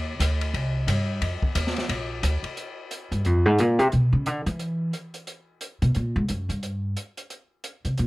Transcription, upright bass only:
0, 0, Header, 1, 3, 480
1, 0, Start_track
1, 0, Tempo, 338600
1, 1720, Time_signature, 4, 2, 24, 8
1, 11439, End_track
2, 0, Start_track
2, 0, Title_t, "Upright bass"
2, 0, Program_c, 0, 32
2, 0, Note_on_c, 0, 39, 80
2, 263, Note_off_c, 0, 39, 0
2, 275, Note_on_c, 0, 38, 82
2, 743, Note_off_c, 0, 38, 0
2, 759, Note_on_c, 0, 36, 77
2, 1225, Note_off_c, 0, 36, 0
2, 1238, Note_on_c, 0, 43, 79
2, 1704, Note_off_c, 0, 43, 0
2, 1721, Note_on_c, 0, 41, 76
2, 1995, Note_off_c, 0, 41, 0
2, 2198, Note_on_c, 0, 39, 74
2, 2664, Note_off_c, 0, 39, 0
2, 2678, Note_on_c, 0, 34, 69
2, 3145, Note_off_c, 0, 34, 0
2, 3161, Note_on_c, 0, 38, 75
2, 3431, Note_off_c, 0, 38, 0
2, 4416, Note_on_c, 0, 43, 69
2, 4617, Note_off_c, 0, 43, 0
2, 4617, Note_on_c, 0, 41, 61
2, 4900, Note_off_c, 0, 41, 0
2, 4900, Note_on_c, 0, 44, 78
2, 5100, Note_off_c, 0, 44, 0
2, 5100, Note_on_c, 0, 46, 65
2, 5370, Note_off_c, 0, 46, 0
2, 5370, Note_on_c, 0, 48, 77
2, 5552, Note_off_c, 0, 48, 0
2, 5573, Note_on_c, 0, 47, 76
2, 5842, Note_off_c, 0, 47, 0
2, 5850, Note_on_c, 0, 49, 81
2, 6047, Note_off_c, 0, 49, 0
2, 6047, Note_on_c, 0, 50, 67
2, 6319, Note_off_c, 0, 50, 0
2, 6328, Note_on_c, 0, 52, 84
2, 6951, Note_off_c, 0, 52, 0
2, 8250, Note_on_c, 0, 47, 85
2, 8432, Note_off_c, 0, 47, 0
2, 8449, Note_on_c, 0, 46, 76
2, 8721, Note_off_c, 0, 46, 0
2, 8730, Note_on_c, 0, 44, 86
2, 8912, Note_off_c, 0, 44, 0
2, 8926, Note_on_c, 0, 42, 66
2, 9191, Note_off_c, 0, 42, 0
2, 9199, Note_on_c, 0, 43, 67
2, 9824, Note_off_c, 0, 43, 0
2, 11123, Note_on_c, 0, 48, 60
2, 11307, Note_off_c, 0, 48, 0
2, 11329, Note_on_c, 0, 46, 75
2, 11439, Note_off_c, 0, 46, 0
2, 11439, End_track
3, 0, Start_track
3, 0, Title_t, "Muted upright bass strokes"
3, 2019, Note_on_c, 9, 29, 37
3, 2161, Note_off_c, 9, 29, 0
3, 3439, Note_on_c, 9, 29, 33
3, 3581, Note_off_c, 9, 29, 0
3, 11439, End_track
0, 0, End_of_file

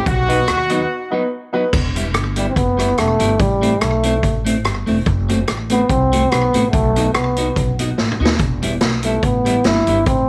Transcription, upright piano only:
0, 0, Header, 1, 2, 480
1, 0, Start_track
1, 0, Key_signature, 1, "minor"
1, 0, Tempo, 416956
1, 69, Time_signature, 4, 2, 24, 8
1, 11845, End_track
2, 0, Start_track
2, 0, Title_t, "Upright piano"
2, 0, Program_c, 0, 0
2, 322, Note_on_c, 0, 59, 92
2, 326, Note_on_c, 0, 63, 86
2, 329, Note_on_c, 0, 66, 81
2, 335, Note_on_c, 0, 71, 102
2, 491, Note_off_c, 0, 59, 0
2, 494, Note_off_c, 0, 63, 0
2, 495, Note_off_c, 0, 66, 0
2, 498, Note_off_c, 0, 71, 0
2, 801, Note_on_c, 0, 59, 90
2, 805, Note_on_c, 0, 63, 86
2, 811, Note_on_c, 0, 66, 77
2, 815, Note_on_c, 0, 71, 93
2, 971, Note_off_c, 0, 59, 0
2, 973, Note_off_c, 0, 63, 0
2, 976, Note_off_c, 0, 66, 0
2, 978, Note_off_c, 0, 71, 0
2, 1272, Note_on_c, 0, 59, 83
2, 1279, Note_on_c, 0, 63, 83
2, 1284, Note_on_c, 0, 66, 80
2, 1286, Note_on_c, 0, 71, 96
2, 1447, Note_off_c, 0, 59, 0
2, 1451, Note_off_c, 0, 63, 0
2, 1453, Note_off_c, 0, 66, 0
2, 1454, Note_off_c, 0, 71, 0
2, 1758, Note_on_c, 0, 59, 87
2, 1758, Note_on_c, 0, 63, 84
2, 1764, Note_on_c, 0, 66, 84
2, 1769, Note_on_c, 0, 71, 104
2, 1930, Note_off_c, 0, 59, 0
2, 1930, Note_off_c, 0, 63, 0
2, 1933, Note_off_c, 0, 66, 0
2, 1935, Note_off_c, 0, 71, 0
2, 11845, End_track
0, 0, End_of_file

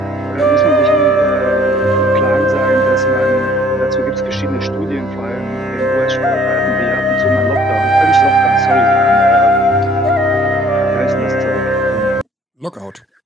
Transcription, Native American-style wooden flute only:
0, 0, Header, 1, 2, 480
1, 0, Start_track
1, 0, Key_signature, -3, "minor"
1, 0, Tempo, 500000
1, 11724, End_track
2, 0, Start_track
2, 0, Title_t, "Native American-style wooden flute"
2, 0, Program_c, 0, 77
2, 368, Note_on_c, 0, 74, 81
2, 1229, Note_off_c, 0, 74, 0
2, 1229, Note_on_c, 0, 74, 56
2, 1317, Note_on_c, 0, 72, 87
2, 1332, Note_off_c, 0, 74, 0
2, 4336, Note_off_c, 0, 72, 0
2, 5556, Note_on_c, 0, 72, 64
2, 5981, Note_on_c, 0, 77, 54
2, 5995, Note_off_c, 0, 72, 0
2, 6080, Note_on_c, 0, 75, 74
2, 6095, Note_off_c, 0, 77, 0
2, 7259, Note_on_c, 0, 79, 95
2, 7273, Note_off_c, 0, 75, 0
2, 8357, Note_on_c, 0, 77, 83
2, 8371, Note_off_c, 0, 79, 0
2, 9380, Note_off_c, 0, 77, 0
2, 9640, Note_on_c, 0, 75, 67
2, 9683, Note_on_c, 0, 77, 61
2, 9698, Note_off_c, 0, 75, 0
2, 9759, Note_on_c, 0, 75, 71
2, 9773, Note_off_c, 0, 77, 0
2, 10249, Note_on_c, 0, 74, 64
2, 10263, Note_off_c, 0, 75, 0
2, 10621, Note_off_c, 0, 74, 0
2, 10621, Note_on_c, 0, 74, 48
2, 10682, Note_on_c, 0, 72, 67
2, 10696, Note_off_c, 0, 74, 0
2, 11724, Note_off_c, 0, 72, 0
2, 11724, End_track
0, 0, End_of_file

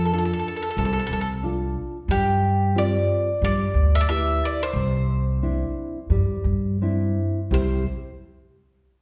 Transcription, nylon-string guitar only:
0, 0, Header, 1, 2, 480
1, 0, Start_track
1, 0, Key_signature, 0, "major"
1, 0, Tempo, 662252
1, 1517, Time_signature, 4, 2, 24, 8
1, 3922, Tempo, 700935
1, 5362, Tempo, 663717
1, 6446, End_track
2, 0, Start_track
2, 0, Title_t, "Nylon-string guitar"
2, 0, Program_c, 0, 24
2, 90, Note_on_c, 0, 62, 51
2, 94, Note_on_c, 0, 69, 56
2, 95, Note_on_c, 0, 65, 49
2, 468, Note_off_c, 0, 62, 0
2, 469, Note_off_c, 0, 65, 0
2, 470, Note_off_c, 0, 69, 0
2, 564, Note_on_c, 0, 48, 65
2, 1027, Note_off_c, 0, 48, 0
2, 1037, Note_on_c, 0, 62, 53
2, 1044, Note_on_c, 0, 65, 45
2, 1049, Note_on_c, 0, 69, 53
2, 1420, Note_off_c, 0, 62, 0
2, 1425, Note_off_c, 0, 65, 0
2, 1426, Note_off_c, 0, 69, 0
2, 1524, Note_on_c, 0, 55, 70
2, 1985, Note_off_c, 0, 55, 0
2, 1995, Note_on_c, 0, 60, 53
2, 1999, Note_on_c, 0, 65, 47
2, 2000, Note_on_c, 0, 67, 54
2, 2379, Note_off_c, 0, 60, 0
2, 2381, Note_off_c, 0, 67, 0
2, 2382, Note_off_c, 0, 65, 0
2, 2482, Note_on_c, 0, 55, 73
2, 2943, Note_off_c, 0, 55, 0
2, 2964, Note_on_c, 0, 64, 51
2, 2967, Note_on_c, 0, 67, 46
2, 2969, Note_on_c, 0, 71, 58
2, 3345, Note_off_c, 0, 64, 0
2, 3346, Note_off_c, 0, 67, 0
2, 3347, Note_off_c, 0, 71, 0
2, 3446, Note_on_c, 0, 48, 68
2, 3912, Note_off_c, 0, 48, 0
2, 3932, Note_on_c, 0, 60, 51
2, 3934, Note_on_c, 0, 62, 46
2, 3935, Note_on_c, 0, 64, 55
2, 4303, Note_off_c, 0, 60, 0
2, 4303, Note_off_c, 0, 62, 0
2, 4304, Note_off_c, 0, 64, 0
2, 4400, Note_on_c, 0, 55, 66
2, 4868, Note_off_c, 0, 55, 0
2, 4883, Note_on_c, 0, 60, 47
2, 4887, Note_on_c, 0, 62, 39
2, 4890, Note_on_c, 0, 64, 51
2, 5269, Note_off_c, 0, 60, 0
2, 5270, Note_off_c, 0, 62, 0
2, 5273, Note_off_c, 0, 64, 0
2, 5355, Note_on_c, 0, 48, 53
2, 5361, Note_on_c, 0, 55, 48
2, 5364, Note_on_c, 0, 60, 46
2, 5368, Note_on_c, 0, 64, 48
2, 5368, Note_on_c, 0, 67, 60
2, 5586, Note_off_c, 0, 48, 0
2, 5591, Note_off_c, 0, 55, 0
2, 5591, Note_off_c, 0, 60, 0
2, 5591, Note_off_c, 0, 64, 0
2, 5594, Note_off_c, 0, 67, 0
2, 6446, End_track
0, 0, End_of_file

